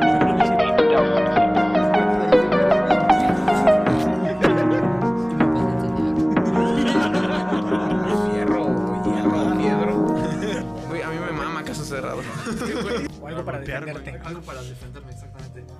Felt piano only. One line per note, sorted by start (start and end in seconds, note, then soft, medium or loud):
0.00 0.02 D#3 loud
0.00 0.79 D#3 medium
0.00 0.21 F#3 medium
0.00 0.40 A#3 medium
0.21 0.79 F#3 medium
0.40 0.79 A#3 medium
0.79 1.35 G#2 loud
0.98 1.73 F#3 medium
1.36 1.54 G#2 medium
1.56 2.31 G#2 loud
1.75 2.50 F#3 medium
1.94 2.90 G#3 medium
2.32 2.88 G#2 loud
2.52 3.27 F#3 medium
2.90 3.08 G#2 medium
3.09 3.86 G#2 medium
3.29 3.86 F#3 medium
3.48 3.86 G#3 medium
3.86 4.43 D#3 medium
4.06 4.81 F#3 medium
4.44 4.62 D#3 medium
4.63 5.39 D#3 medium
4.83 5.58 F#3 medium
5.02 5.98 A#3 medium
5.40 5.97 D#3 medium
5.60 6.35 F#3 medium
5.98 6.16 D#3 medium
6.17 6.94 D#3 medium
6.37 6.94 F#3 medium
6.56 6.94 A#3 medium
6.94 7.50 G#2 medium
7.13 7.89 F#3 medium
7.52 7.70 G#2 medium
7.71 8.46 G#2 loud
7.90 8.66 F#3 medium
8.09 9.06 G#3 medium
8.48 9.04 G#2 medium
8.67 9.43 F#3 medium
9.06 9.23 G#2 medium
9.25 10.02 G#2 medium
9.44 9.98 F#3 medium
9.63 10.02 G#3 medium
9.96 14.11 D#3 medium
9.96 14.15 F#3 medium
10.04 14.19 A#3 medium
10.04 14.23 D#4 medium